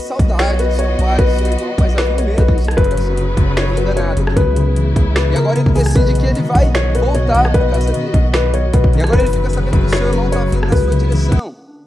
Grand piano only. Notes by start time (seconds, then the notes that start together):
Already playing: B4
0.40 C#5
0.59 B4
0.79 C#5
1.18 B4
1.98 B4
2.18 C#5
2.38 B4
2.77 B4
3.57 C#5
3.77 B4
3.96 C#5
4.36 B4
5.16 B4
5.36 A#4
5.75 G#4
5.96 B4
6.75 C#5
6.95 B4
7.14 C#5
7.54 B4
8.34 B4
8.54 C#5
8.73 B4
9.12 B4
9.93 C#5
10.13 B4
10.32 C#5
10.72 B4